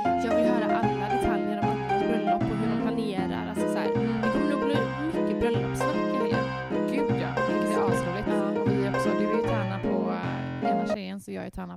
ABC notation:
X:1
M:4/4
L:1/8
Q:"Swing" 1/4=153
K:Fm
V:1 name="Honky-tonk piano"
[Ff] [Ee]2 [Ff] [Aa] [Gg] [Ff]2 | [Aa] [Gg]2 [Ff] [=E=e]3 z | z2 =B _B2 c2 B | c z =B _B2 c2 B |
c z =B _B2 c2 B | c z =B _B2 c2 B | d z4 z f e |]
V:2 name="Honky-tonk piano" clef=bass
F,,2 [F,A,E] z C,,2 [F,A,E] z | C,,2 [F,A,E] z [C,,=E,]2 [E,B,C] z | [F,,F,]2 [F,A,E] z C,,2 [F,A,E] z | C,,2 [F,A,E] z [C,,C,]2 [F,A,E] z |
C,,2 [F,A,E] z C,,2 [F,A,E] z | C,,2 [F,A,E] z [C,,C,]2 [F,A,E] z | B,,,2 [A,B,D] z F,,,2 [A,B,D] z |]